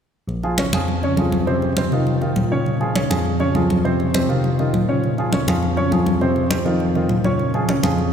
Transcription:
0.28 A#1, high conga
0.43 F3 F4 G#4, high conga
0.58 C#3 C#4 C#5, high conga
0.73 F2 F3 F4 G#4, high conga
0.88 high conga
1.03 C#3 C#4 C#5, high conga
1.17 F2 F3 F4 G#4, high conga
1.32 high conga
1.47 C3 C4 C5, high conga
1.62 high conga
1.77 C3 C4 C5, high conga
1.91 C3 D#3 D#4 F4, high conga
2.07 high conga
2.21 D#3 D#4 F4, high conga
2.36 A#2, high conga
2.51 C#3 C#4 C#5
2.66 high conga
2.80 F3 F4 G#4, high conga
2.95 C#3 C#4 C#5, high conga
3.09 F2 F3 F4 G#4, high conga
3.25 high conga
3.39 C#3 C#4 C#5, high conga
3.54 F2 F3 F4 G#4, high conga
3.70 high conga
3.84 C3 C4 C5, high conga
4.00 high conga
4.14 C3 C4 C5, high conga
4.29 C3 D#3 D#4 F4, high conga
4.44 high conga
4.59 D#3 D#4 F4, high conga
4.73 A#2, high conga
4.89 C#3 C#4 C#5
5.04 high conga
5.18 F3 F4 G#4, high conga
5.33 C#3 C#4 C#5, high conga
5.47 F2 F3 F4 G#4, high conga
5.63 high conga
5.76 C#3 C#4 C#5, high conga
5.91 F2 F3 F4 G#4, high conga
6.06 high conga
6.21 C3 C4 C5, high conga
6.36 high conga
6.50 C3 C4 C5, high conga
6.65 F2 D#3 D#4 F4, high conga
6.80 high conga
6.95 D#3 D#4 F4, high conga
7.09 A#2, high conga
7.24 C#3 C#4 C#5, high conga
7.39 high conga
7.54 F3 F4 G#4, high conga
7.69 C#3 C#4 C#5, high conga
7.83 F2 F3 F4 G#4, high conga
7.98 high conga

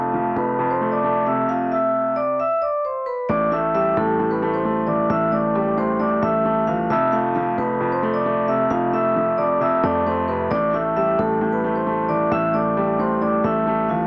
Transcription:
Already playing: F1 F2 A3 F4 F5
0.13 F3 F4 F5
0.36 F1 F2 B4 B5
0.59 F2
0.70 C5 C6
0.81 A3
0.92 D5 D6
1.04 A3
1.26 C3 E5 E6
1.49 F4 F5
1.72 E5 E6
2.16 D5 D6
2.40 E5 E6
2.62 D5 D6
2.85 C5 C6
3.06 B4 B5
3.29 A1 A2 D5 D6
3.52 A3 E5 E6
3.74 G3 E5 E6
3.97 A1 A2 A4 A5
4.20 A2
4.31 B4 B5
4.42 A3
4.54 C5 C6
4.65 A3
4.87 E3 D5 D6
5.10 A1 A2 E5 E6
5.32 A3 D5 D6
5.55 G3
5.77 A2 C5 C6
6.00 A2 D5 D6
6.22 A1 A3 E5 E6
6.45 A3
6.67 E3 F4 F5
6.90 F1 F2 E5 E6
7.12 A3 F4 F5
7.35 F3 F4 F5
7.58 F1 F2 B4 B5
7.81 F2
7.92 C5 C6
8.03 A3
8.14 D5 D6
8.26 A3
8.48 C3 E5 E6
8.71 F1 F2 F4 F5
8.93 A3 E5 E6
9.16 F3
9.38 F2 D5 D6
9.61 F2 E5 E6
9.84 F2 A3 D5 D6
10.06 A3 C5 C6
10.28 C3 B4 B5
10.51 A1 A2 D5 D6
10.74 A3 E5 E6
10.96 G3 E5 E6
11.19 A1 A2 A4 A5
11.41 A2
11.52 B4 B5
11.64 A3
11.75 C5 C6
11.87 A3
12.09 E3 D5 D6
12.31 A1 A2 E5 E6
12.54 A3 D5 D6
12.77 G3
12.99 A2 C5 C6
13.22 A2 D5 D6
13.44 A1 A3 E5 E6
13.67 A3
13.89 E3 F4 F5

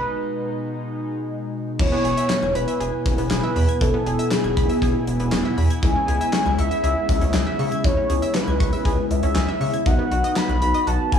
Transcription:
Already playing: B2 G#3 D#4 B4
1.79 E1 B2 E3 B3 E4 C#5 G#5, kick, crash
1.92 B3
2.05 E1 G#4, closed hi-hat
2.17 E5, closed hi-hat
2.30 B5, snare, clap, closed hi-hat
2.42 E1 G#6
2.55 E1 B4 B5, closed hi-hat
2.68 E5, closed hi-hat
2.80 E1 G#4, closed hi-hat
3.06 E1, kick, closed hi-hat
3.18 E1 B3, closed hi-hat
3.31 E1 G#4 B4, snare, clap, closed hi-hat
3.43 E5
3.56 E2 B5, open hi-hat
3.69 G#6, closed hi-hat
3.81 E1 E3 A4, kick, closed hi-hat
3.94 B3
4.06 E1 G#4, closed hi-hat
4.19 E5, closed hi-hat
4.31 G#4 B5, snare, clap, closed hi-hat
4.44 E1 G#6
4.57 E1 B5, kick, closed hi-hat
4.69 E5, closed hi-hat
4.82 E1 G#4, kick, closed hi-hat
5.07 E1, closed hi-hat
5.20 E1 B3, closed hi-hat
5.32 E1 G#4, snare, clap, closed hi-hat
5.45 E5
5.58 E2 B5, open hi-hat
5.70 G#6, closed hi-hat
5.83 C#2 C#3 E3 G#3 C#4 E4 G#4 G#5, kick, closed hi-hat
5.96 C#4
6.08 C#2 G#4, closed hi-hat
6.21 E5, closed hi-hat
6.33 C#6, snare, clap, closed hi-hat
6.46 C#2 G#6
6.58 C#2 E5 C#6, closed hi-hat
6.71 E5, closed hi-hat
6.84 C#2 G#4, closed hi-hat
7.09 C#2, kick, closed hi-hat
7.21 C#2 C#4, closed hi-hat
7.34 C#2 G#4 E5, snare, clap, closed hi-hat
7.47 E5
7.59 C#3 C#6, open hi-hat
7.72 G#6, closed hi-hat
7.84 C#2 E3 C#5, kick, closed hi-hat
7.97 C#4
8.10 C#2 G#4, closed hi-hat
8.22 E5, closed hi-hat
8.35 B4 C#6, snare, clap, closed hi-hat
8.47 C#2 G#6
8.60 C#2 C#6, kick, closed hi-hat
8.73 E5, closed hi-hat
8.85 C#2 G#4, kick, closed hi-hat
9.10 C#2 E5, closed hi-hat
9.23 C#2 C#4, closed hi-hat
9.35 C#2 G#4, snare, clap, closed hi-hat
9.48 E5
9.61 C#3 C#6, open hi-hat
9.74 G#6, closed hi-hat
9.86 B1 D#3 B3 D#4 F#4 B4 F#5, kick, closed hi-hat
9.99 B3
10.11 B1 F#4, closed hi-hat
10.24 D#5, closed hi-hat
10.36 B5, snare, clap, closed hi-hat
10.49 B1 F#6
10.62 B1 B5, closed hi-hat
10.74 D#5, closed hi-hat
10.87 B1 F#4 A5, closed hi-hat
11.12 B1 G#5, kick, closed hi-hat

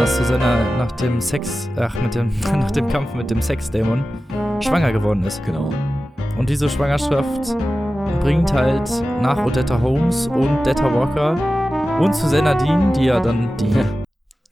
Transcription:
Already playing: C3 G3 A#3 C4 F4 A#4
0.05 C2 D#3 G3 C4 F4
0.38 F3 G#3 C4 D4 F4 C5
0.52 D2 D3 G#3 C4 F4
0.99 F2 D3 G#3 C4 F4
1.32 F3 G#3 B3 D4 G4, muted upright bass stroke
1.46 G2 G3 B3 F4 G#4
1.93 G#2 G3 B3 F4 G#4
2.41 G2 F3 A#3 D4
2.45 G3
2.74 A#3
2.88 F2 G2 F3 A#3 D4
3.20 G3 A3 A#3 D4 F4
3.35 D2 G2 F3 A#3 D4
3.82 C2 G2 F3 A#3 D4
3.98 A#1
4.14 G1
4.30 A#1 A#2 F3 G#3 C#4
4.62 C4, muted upright bass stroke
4.77 G#1 A#2 F3 G#3 C#4
5.23 A1 A2 G3 B3 C#4
5.57 A3 B3 C#4 E4 G4
5.71 C#2 A2 G3 B3 C#4
6.03 muted upright bass stroke
6.18 G#1 G#2 G3 C4 D#4
6.65 C2 G#2 G3 C4 D#4
7.00 D4
7.12 D#2 G#2 G3 C4 D#4
7.46 A#3
7.59 D2 G#2 G3 G#3 C4 D#4
7.95 G3
8.06 C#2 C#3 F3 B3 D#4
8.42 G3
8.53 D#2 C#3 F3 B3 D#4
8.58 G#3
8.70 C#2
8.85 B1 A#3
9.00 F2 C#3 F3 B3 D#4
9.05 B3
9.36 G#3
9.48 C#2 C#3 F3 G#3 B3 C#4 D#4 F4
9.95 C2 C3 G3 A#3 D#4
10.30 C4
10.42 B1 C3 G3 A#3 D4 D#4
10.75 A#3 C4 D4 D#4 G4
10.89 C2 C3 G3 A#3 D4
10.94 D#4
11.21 F4, muted upright bass stroke
11.36 A#1 C3 G3 A#3 D#4 G4
11.71 D#4
11.84 A1 A2 G3 C4 E4
11.88 E4
12.03 D4
12.19 E4
12.30 G1 A2 G3 C4 E4
12.36 F#4
12.66 D4
12.78 D2 D3 A3 C4
12.82 C4 F#4
13.14 F#3
13.25 C2 D3 A3 C4
13.29 F#4
13.58 G3 A#3 D4 F4 A4
13.72 G1 G2 F3 A#3 D4

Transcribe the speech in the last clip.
dass Susanna nach dem Sex, ach, mit dem, nach dem Kampf mit dem Sexdämon schwanger geworden ist. Genau. Und diese Schwangerschaft bringt halt nach Odetta Holmes und Detta Walker und Susanna Dean, die ja dann die, Ja.